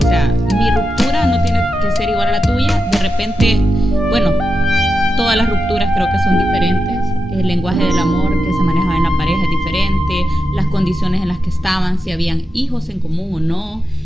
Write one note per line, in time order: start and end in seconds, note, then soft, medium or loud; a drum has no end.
0.00 0.76 A#1 loud
0.00 3.36 A#3 medium
0.00 3.36 D4 medium
0.00 3.37 F4 medium
0.00 3.35 G#4 medium
0.00 0.17 F5 loud
0.00 kick loud
0.00 closed hi-hat medium
0.04 3.38 A#4 medium
0.45 0.53 A#5 medium
0.50 0.77 G#5 loud
0.50 closed hi-hat medium
0.76 1.48 F5 loud
0.98 muted fingered electric bass stroke soft
0.98 snare loud
0.98 closed hi-hat medium
1.23 1.60 F2 loud
1.47 1.74 F5 loud
1.47 closed hi-hat medium
1.73 1.99 D#5 loud
1.96 3.41 F5 loud
1.96 closed hi-hat medium
2.43 2.81 G2 loud
2.43 kick medium
2.43 closed hi-hat medium
2.69 cross-stick loud
2.93 snare loud
2.93 closed hi-hat medium
3.38 3.78 G1 loud
3.38 6.26 G3 medium
3.38 6.26 B3 medium
3.38 6.27 D4 medium
3.38 6.28 F4 medium
3.38 kick loud
3.38 closed hi-hat medium
3.43 6.28 G#4 medium
3.91 4.41 D5 loud
4.40 4.63 G5 loud
4.64 5.38 G5 loud
5.37 5.84 F5 loud
5.84 7.24 G5 loud
6.30 7.75 G3 medium
6.30 7.76 B3 soft
6.30 7.75 D4 soft
6.30 7.76 F4 medium
6.30 7.77 G#4 medium
7.71 11.06 F3 medium
7.71 11.08 C4 medium
7.76 11.11 D4 medium
7.76 11.13 D#4 medium
7.76 11.12 C6 medium
7.81 11.16 A#4 medium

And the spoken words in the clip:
O sea, mi ruptura no tiene que ser igual a la tuya. De repente, bueno, todas las rupturas creo que son diferentes. El lenguaje del amor que se manejaba en la pareja es diferente. Las condiciones en las que estaban, si habían hijos en común o no.